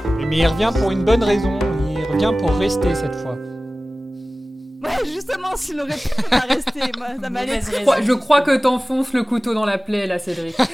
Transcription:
Already playing: D4 A4 C5
0.05 A2, djembe bass
0.16 djembe tone
0.23 E5
0.40 C4, djembe slap, djembe bass
0.50 djembe tone
0.75 C3, djembe tone, djembe bass
0.83 djembe slap
0.92 djembe slap
1.00 djembe tone
1.09 A4, djembe bass
1.26 G3, djembe slap
1.36 djembe slap, djembe tone
1.43 A4, djembe bass
1.53 djembe slap
1.61 C3, djembe slap, djembe tone
1.79 djembe slap, djembe bass
1.96 B4, djembe slap, djembe tone
2.05 djembe slap
2.13 G2
2.22 djembe tone
2.30 D5
2.39 djembe slap
2.47 B3, djembe slap, djembe bass
2.58 djembe tone
2.81 C3, djembe bass
2.86 C4 C5

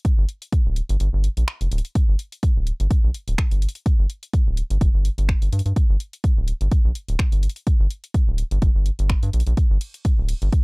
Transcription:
0.05 kick, closed hi-hat
0.18 G1
0.29 open hi-hat
0.42 closed hi-hat
0.52 kick, closed hi-hat
0.66 D1
0.76 open hi-hat
0.89 G1, closed hi-hat
1.00 G1, closed hi-hat
1.13 G1
1.24 open hi-hat
1.37 A#1, closed hi-hat
1.48 finger snap
1.61 F1, closed hi-hat
1.72 D1, open hi-hat
1.78 closed hi-hat
1.85 closed hi-hat
1.95 kick, closed hi-hat
2.08 G1
2.19 open hi-hat
2.32 closed hi-hat
2.43 kick, closed hi-hat
2.56 D1
2.67 open hi-hat
2.80 G1, closed hi-hat
2.91 kick, closed hi-hat
3.04 A#1
3.14 open hi-hat
3.28 D1, closed hi-hat
3.38 finger snap, kick
3.51 G1, closed hi-hat
3.62 open hi-hat
3.69 closed hi-hat
3.75 closed hi-hat
3.86 kick, closed hi-hat
3.99 G1
4.10 open hi-hat
4.23 closed hi-hat
4.33 kick, closed hi-hat
4.47 D1
4.57 open hi-hat
4.70 G1, closed hi-hat
4.81 G1, kick, closed hi-hat
4.94 G1
5.05 open hi-hat
5.18 G1, closed hi-hat
5.29 finger snap, kick
5.42 G1, closed hi-hat
5.52 G2, open hi-hat
5.59 closed hi-hat
5.66 G2, closed hi-hat
5.76 kick, closed hi-hat
5.89 G1
6.00 open hi-hat
6.13 closed hi-hat
6.24 kick, closed hi-hat
6.37 D1
6.48 open hi-hat
6.61 G1, closed hi-hat
6.72 kick, closed hi-hat
6.85 A#1
6.95 open hi-hat
7.08 D1, closed hi-hat
7.19 finger snap, kick
7.32 G1, closed hi-hat
7.43 open hi-hat
7.50 closed hi-hat
7.56 closed hi-hat
7.67 kick, closed hi-hat
7.80 G1
7.91 open hi-hat
8.04 closed hi-hat
8.14 kick, closed hi-hat
8.27 D1
8.38 open hi-hat
8.51 G1, closed hi-hat
8.62 G1, kick, closed hi-hat
8.75 G1
8.86 open hi-hat
8.99 G1, closed hi-hat
9.10 finger snap, kick
9.23 G2, closed hi-hat
9.33 A#1, open hi-hat
9.40 closed hi-hat
9.47 A#1, closed hi-hat
9.57 kick, closed hi-hat
9.70 G1
9.81 open hi-hat, ride
9.94 closed hi-hat
10.05 kick, closed hi-hat
10.18 D1
10.29 open hi-hat, ride
10.42 G1, closed hi-hat
10.53 kick, closed hi-hat

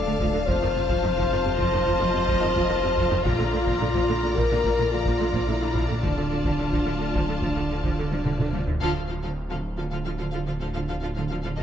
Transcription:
Already playing: D1 A4 D5 F5 A5
0.05 D2 D3
0.20 D2 F3, taiko
0.33 D2 D3
0.47 F1 F2 F3 F4 C5 A5, taiko
0.62 F2 D#3
0.75 F2 C3
0.90 F2 F3, taiko
1.03 F2 D#3
1.16 F2 F3, taiko
1.31 F2 D#3
1.45 F2 C3
1.58 F2 F3 D#5, taiko
1.73 F2 D#3
1.86 F2 F3, taiko
1.99 F2 D#3
2.13 F2 C3
2.28 F2 F3, taiko
2.41 F2 D#3
2.56 F2 F3, taiko
2.69 F2 D#3
2.83 F2 C3
2.97 F2 F3, taiko
3.10 F2 D#3
3.24 A#1 A#2 F3 F4 D5 A#5, taiko
3.38 A#2 D3
3.52 A#2 D3
3.66 A#2 F3, taiko
3.81 A#2 D3
3.94 A#2 F3, taiko
4.09 A#2 D3
4.23 A#2 D3
4.36 A#2 F3 A#4, taiko
4.51 A#2 D3
4.64 A#2 F3, taiko
4.79 A#2 D3
4.92 A#2 D3 F4
5.05 A#2 F3, taiko
5.20 A#2 D3
5.33 A#2 F3, taiko
5.47 A#2 D3 E4
5.61 A#2 D3
5.74 A#2 F3, taiko
5.88 A#2 D3
6.02 D1 D3 F3 D4 F4 A5, taiko
6.16 D3
6.30 D3
6.44 D3 F3, taiko
6.58 D3
6.72 D3 F3, taiko
6.86 D3
7.00 D3
7.14 D3 F3, taiko
7.29 D3
7.42 D3 F3, taiko
7.56 D3
7.71 D3
7.84 D3 F3, taiko
7.98 D3
8.11 D3 F3, taiko high
8.25 D3, taiko mid
8.39 D3, taiko mid
8.53 D3 F3, taiko high
8.67 D3, taiko low
8.80 D1 D3 F3 F4 A4 F5, taiko
8.95 D3 F3 F4 A4 F5
9.08 D3 F3 F4 A4 F5
9.23 D3 F3 F4 A4 F5
9.50 D3 F3 F4 A4 F5
9.78 D3 F3 F4 A4 F5
9.91 D3 F3 F4 A4 F5
10.05 D3 F3 F4 A4 F5
10.18 D3 F3 F4 A4 F5
10.32 D3 F3 F4 A4 F5
10.46 D3 F3 F4 A4 F5
10.60 D3 F3 F4 A4 F5
10.74 D3 F3 F4 A4 F5
10.88 D3 F3 F4 A4 F5
11.02 D3 F3 F4 A4 F5
11.16 D3 F3 F4 A4 F5
11.30 D3 F3 F4 A4 F5
11.43 D3 F3 F4 A4 F5
11.56 F1 F2 F3 F4 A4 D#5

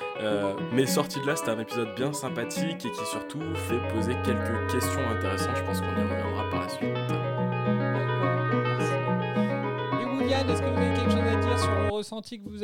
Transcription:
0.01 G#4 B4
0.15 F#4 C#5
0.30 D3 G#4
0.43 D5 B5
0.58 E3 F#4
0.72 D4 B4
0.86 F#3 C#4 C#5
1.02 D5
1.14 G#4 B4
1.28 E4 B4 D6
1.42 D4
1.58 D5
1.71 G#4 B4
1.85 F#4 C#5
1.99 D3 G#4
2.13 D5 B5
2.27 E3 F#4
2.42 D4 B4
2.55 F#3 C#4 C#5
2.70 D5
2.84 G#4 B4
2.97 E4 B4 D6
3.12 D4
3.26 D5
3.40 F#2 D#4 F#4 A4
3.54 A4 B4
3.69 D#3 G#4
3.83 D#4 C#5
3.96 F#3 B4 A5
4.11 G#4 A4
4.25 G#3 D#4 B4
4.40 C#4 C#5
4.54 D#4 G#4 B5
4.68 A4 B4
4.82 C#3 F#4 D#5 C#6
4.97 D#4 C#5
5.11 F#4 A4
5.24 A4 B4
5.39 D#3 G#4
5.52 D#4 C#5
5.67 F#3 B4 A5
5.82 G#4 A4
5.96 G#3 D#4 B4
6.10 C#4 C#5
6.24 D#4 G#4 B5
6.39 A4 B4
6.52 C#3 F#4 D#5 C#6
6.67 D#4 C#5
6.80 B2 B3 D#4 F#4 A4
6.95 A4 B4
7.09 D#3 G#4
7.23 D#4 C#5
7.37 F#3 B4 A5
7.52 G#4 A4
7.65 G#3 D#4 B4
7.80 C#4 C#5
7.94 D#4 G#4 B5
8.07 A4 B4
8.22 C#3 F#4 D#5 C#6
8.35 D#4 C#5
8.49 B3 F#4 A4
8.63 A4 B4
8.78 D#3 G#4
8.91 D#4 C#5
9.06 F#3 B4 A5
9.20 G#4 A4
9.35 G#3 D#4 B4
9.49 C#4 C#5
9.63 D#4 G#4 B5
9.78 A4 B4
9.91 C#3 F#4 D#5 C#6
10.05 D#4 C#5
10.19 F#2 B3 D#4 F#4 A4
10.34 A4 B4
10.48 D#3 G#4
10.62 D#4 C#5
10.76 F#3 C#4 B4 A5
10.90 G#4 A4
11.04 G#3 D#4 B4
11.19 C#4 C#5
11.33 D#4 G#4 B5
11.47 A4 B4
11.61 C#3 F#4 D#5 C#6
11.75 D#4 C#5

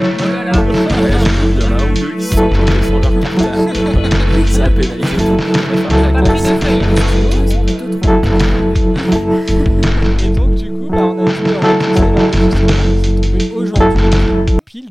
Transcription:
Already playing: F#3 A3 E4 A4 C#5
0.02 snare
0.19 snare, closed hi-hat
0.51 F#1 F#3 E4 B4, kick, closed hi-hat
0.58 A4
0.74 snare
0.90 F#1, snare, closed hi-hat
1.09 F#1, snare
1.25 snare, open hi-hat
1.61 closed hi-hat
1.79 closed hi-hat
1.96 closed hi-hat
2.30 F#1 F#3 E4, kick, closed hi-hat
2.37 A4
2.51 F#1, snare
2.67 snare, closed hi-hat
2.87 F#1
3.03 kick, closed hi-hat
3.23 snare
3.37 F#1 F#3 E4, closed hi-hat
3.44 A4
3.75 F#1, closed hi-hat
3.94 F#1, kick
4.11 snare, closed hi-hat
4.31 snare
4.47 closed hi-hat
4.66 kick
4.83 closed hi-hat
5.03 snare
5.17 F#1 F#3 E4 A4, closed hi-hat
5.39 snare
5.54 snare, closed hi-hat
5.74 snare
5.88 C#2 F#3 E4 A4, snare, closed hi-hat
6.22 F#1 F#3 E4, kick, closed hi-hat
6.29 A4
6.45 snare
6.61 F#1, snare, closed hi-hat
6.80 F#1, snare
6.97 snare, open hi-hat
7.32 closed hi-hat
7.51 closed hi-hat
7.68 closed hi-hat
8.02 F#1 F#3 E4, kick, closed hi-hat
8.08 A4
8.23 F#1, snare
8.40 snare, closed hi-hat
8.59 F#1
8.76 kick, closed hi-hat
8.96 snare
9.09 F#1 F#3 E4, closed hi-hat
9.15 A4
9.48 F#1, closed hi-hat
9.66 F#1, kick
9.83 snare, closed hi-hat
10.02 snare
10.19 closed hi-hat
10.37 kick
10.90 F#3 E4 A4
11.27 snare
11.45 snare
11.61 F#3 E4 A4, snare
11.80 snare
11.96 F#1 F#3 E4, kick, closed hi-hat
12.02 A4
12.17 snare
12.33 F#1, snare, closed hi-hat
12.52 F#1, snare
12.68 snare, open hi-hat
13.04 closed hi-hat
13.23 closed hi-hat
13.40 closed hi-hat
13.74 F#1 F#3 E4, kick, closed hi-hat
13.81 A4
13.94 F#1, snare
14.12 snare, closed hi-hat
14.31 F#1
14.48 kick, closed hi-hat

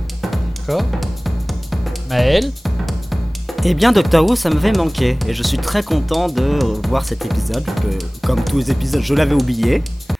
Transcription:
0.10 closed hi-hat
0.23 low bongo, low conga, shaker
0.33 kick, shaker
0.56 closed hi-hat
0.70 shaker
0.79 kick, shaker
0.93 low bongo, low conga
1.03 kick, closed hi-hat
1.17 shaker
1.26 kick, shaker
1.40 shaker
1.49 kick, closed hi-hat
1.63 closed hi-hat, shaker
1.72 kick, shaker
1.86 low bongo, shaker
1.96 closed hi-hat
2.09 shaker
2.19 kick, shaker
2.42 closed hi-hat
2.56 shaker
2.65 kick, shaker
2.79 low conga
2.89 kick, closed hi-hat
3.02 shaker
3.12 kick, shaker
3.35 closed hi-hat
3.49 low bongo, shaker
3.58 kick, shaker
3.82 closed hi-hat
3.95 low bongo, low conga, shaker
4.05 kick, shaker
4.28 closed hi-hat
4.42 shaker
4.51 kick, shaker
4.65 low bongo, low conga
4.75 kick, closed hi-hat
4.89 shaker
4.98 kick, shaker
5.21 kick, closed hi-hat
5.35 shaker
5.44 kick, shaker
5.58 low bongo
5.68 closed hi-hat
5.82 shaker
5.91 kick, shaker
6.14 closed hi-hat
6.28 shaker
6.37 kick, shaker
6.51 low conga
6.61 kick, closed hi-hat
6.75 shaker
6.84 kick, shaker
7.07 closed hi-hat
7.21 low bongo, shaker
7.31 kick, shaker
7.54 closed hi-hat
7.68 low bongo, low conga, shaker
7.77 kick, shaker
7.91 shaker
8.00 closed hi-hat
8.14 shaker
8.24 kick, shaker
8.37 low bongo, low conga, shaker
8.47 kick, closed hi-hat
8.61 shaker
8.70 kick, shaker
8.93 kick, closed hi-hat
9.07 shaker
9.17 kick, shaker
9.30 low bongo
9.40 closed hi-hat
9.54 shaker
9.63 kick, shaker
9.86 closed hi-hat
10.00 shaker
10.10 kick, shaker

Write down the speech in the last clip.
D'accord. Maël Eh bien, Doctor Who, ça m'avait manqué. Et je suis très content de voir cet épisode, vu que, comme tous les épisodes, je l'avais oublié.